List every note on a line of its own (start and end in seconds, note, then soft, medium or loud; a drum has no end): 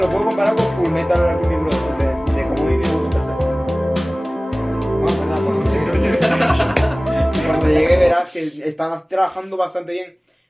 0.00 0.19 F1 medium
0.00 0.65 F3 medium
0.00 0.30 F3 medium
0.00 0.65 C4 medium
0.00 0.30 C4 medium
0.00 0.65 E4 medium
0.00 0.29 E4 medium
0.00 0.66 A4 loud
0.00 2.25 A4 medium
0.00 0.28 A4 medium
0.00 6.74 E5 medium
0.00 2.25 A5 medium
0.00 8.12 C6 medium
0.00 closed hi-hat medium
0.29 0.57 C4 soft
0.29 0.58 E4 soft
0.29 0.58 A4 medium
0.29 0.89 A4 loud
0.29 closed hi-hat medium
0.46 snare soft
0.57 0.81 C2 loud
0.57 0.86 F3 medium
0.57 0.86 C4 medium
0.57 0.86 E4 medium
0.57 0.85 A4 medium
0.57 snare loud
0.57 clap medium
0.57 closed hi-hat medium
0.85 1.09 E2 medium
0.85 1.13 C4 soft
0.85 1.13 E4 medium
0.85 1.14 A4 medium
0.85 1.99 C5 loud
0.85 closed hi-hat medium
1.13 1.37 F2 loud
1.13 1.42 F3 medium
1.13 1.42 C4 medium
1.13 1.42 E4 medium
1.13 1.40 A4 medium
1.13 kick medium
1.13 closed hi-hat loud
1.41 1.66 E2 medium
1.41 2.11 F3 medium
1.41 2.11 C4 medium
1.41 1.70 C4 soft
1.41 1.70 E4 medium
1.41 2.12 E4 medium
1.41 1.70 A4 medium
1.41 2.12 A4 medium
1.41 kick loud
1.41 closed hi-hat medium
1.70 1.93 C2 loud
1.70 1.99 F3 medium
1.70 1.99 C4 loud
1.70 1.98 E4 medium
1.70 1.97 A4 loud
1.70 snare loud
1.70 clap medium
1.70 closed hi-hat medium
1.98 2.22 F1 medium
1.98 2.27 C4 medium
1.98 2.27 E4 medium
1.98 2.27 A4 medium
1.98 kick loud
1.98 closed hi-hat medium
2.26 2.72 A1 loud
2.26 2.55 A2 medium
2.26 3.18 G3 medium
2.26 2.56 G3 medium
2.26 3.18 C4 medium
2.26 2.56 C4 medium
2.26 3.19 E4 medium
2.26 2.54 E4 loud
2.26 8.12 A4 medium
2.26 3.19 A4 medium
2.26 4.50 G5 medium
2.26 kick loud
2.26 closed hi-hat medium
2.55 2.82 G3 soft
2.55 2.84 C4 medium
2.55 2.83 E4 medium
2.55 2.83 G4 medium
2.55 closed hi-hat medium
2.70 kick loud
2.81 3.13 E2 medium
2.81 3.12 A2 medium
2.81 3.12 G3 medium
2.81 3.11 C4 medium
2.81 3.11 E4 medium
2.81 3.38 A4 loud
2.81 snare loud
2.81 clap medium
2.81 closed hi-hat medium
3.12 3.34 C2 medium
3.12 3.39 G3 soft
3.12 3.40 C4 medium
3.12 3.40 E4 medium
3.12 kick loud
3.12 closed hi-hat medium
3.37 3.62 D2 loud
3.37 3.68 A2 medium
3.37 3.68 G3 medium
3.37 3.65 C5 loud
3.37 kick medium
3.41 3.69 C4 medium
3.41 3.67 E4 medium
3.41 closed hi-hat loud
3.65 4.13 E2 medium
3.65 4.36 G3 medium
3.65 4.36 C4 medium
3.65 4.36 E4 medium
3.65 3.95 E4 medium
3.65 4.37 A4 medium
3.65 4.19 C5 loud
3.65 closed hi-hat medium
3.70 3.94 G3 soft
3.70 3.94 C4 medium
3.95 4.24 A2 medium
3.95 4.24 G3 medium
3.95 4.24 C4 medium
3.95 4.23 E4 medium
3.95 snare loud
3.95 clap medium
3.95 closed hi-hat medium
4.24 4.51 G3 soft
4.24 4.52 C4 medium
4.24 4.52 E4 medium
4.24 closed hi-hat medium
4.51 5.10 A1 loud
4.51 4.80 A2 medium
4.51 5.43 G3 medium
4.51 4.81 G3 medium
4.51 5.44 C4 medium
4.51 4.81 C4 medium
4.51 5.44 E4 medium
4.51 4.79 E4 medium
4.51 5.44 A4 loud
4.51 6.76 A5 medium
4.51 closed hi-hat medium
4.80 5.07 G3 soft
4.80 5.09 C4 medium
4.80 5.09 E4 medium
4.80 5.61 G4 medium
4.80 closed hi-hat medium
5.07 5.38 E2 loud
5.07 5.37 A2 medium
5.07 5.37 G3 medium
5.07 5.36 C4 medium
5.07 5.35 E4 medium
5.07 snare loud
5.07 clap medium
5.07 closed hi-hat medium
5.36 5.59 G2 medium
5.36 5.64 G3 soft
5.36 5.64 C4 medium
5.36 5.65 E4 medium
5.36 closed hi-hat medium
5.63 5.93 A2 medium
5.63 5.87 A2 medium
5.63 5.93 G3 medium
5.63 5.93 C4 medium
5.63 5.92 E4 medium
5.63 5.94 A4 loud
5.63 kick medium
5.63 closed hi-hat medium
5.92 6.16 G2 medium
5.92 6.61 G3 medium
5.92 6.20 G3 soft
5.92 6.61 C4 medium
5.92 6.21 C4 soft
5.92 6.61 E4 medium
5.92 6.21 E4 medium
5.92 6.62 A4 medium
5.92 6.49 C5 loud
5.92 kick loud
5.92 closed hi-hat medium
6.20 6.51 E2 medium
6.20 6.50 A2 medium
6.20 6.50 G3 medium
6.20 6.49 C4 medium
6.20 6.48 E4 medium
6.20 snare loud
6.20 clap medium
6.20 closed hi-hat medium
6.49 6.72 A1 medium
6.49 6.77 G3 soft
6.49 6.78 C4 medium
6.49 6.77 E4 medium
6.49 kick loud
6.49 closed hi-hat medium
6.76 7.22 C2 loud
6.76 7.06 C3 medium
6.76 7.68 G3 medium
6.76 7.05 G3 medium
6.76 7.05 A3 medium
6.76 7.69 C4 medium
6.76 7.69 E4 medium
6.76 7.03 E4 medium
6.76 6.85 G4 medium
6.76 8.12 E5 medium
6.76 8.12 G5 medium
6.76 kick loud
6.76 closed hi-hat medium
6.85 7.73 A4 medium
7.04 7.32 G3 medium
7.04 7.33 A3 medium
7.04 7.33 E4 medium
7.04 7.63 E5 loud
7.04 closed hi-hat medium
7.20 kick medium
7.33 7.56 G1 medium
7.33 7.62 C3 medium
7.33 7.62 G3 medium
7.33 7.62 A3 medium
7.33 7.60 E4 medium
7.33 snare loud
7.33 clap medium
7.33 closed hi-hat medium
7.61 7.85 E1 loud
7.61 7.89 G3 soft
7.61 7.89 A3 soft
7.61 7.90 E4 medium
7.61 8.12 C5 loud
7.61 kick medium
7.61 closed hi-hat medium
7.89 8.12 G1 loud
7.89 8.12 C3 medium
7.89 8.12 G3 medium
7.89 8.12 A3 medium
7.89 8.12 E4 medium
7.89 kick medium
7.89 closed hi-hat loud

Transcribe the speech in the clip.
Lo puedo comparar con Full Metal Alchemist Brotherhood, de, de cómo a mí me gusta, ¿sabes? No, es verdad, cuando llegue, cuando llegue verás que están trabajando bastante bien.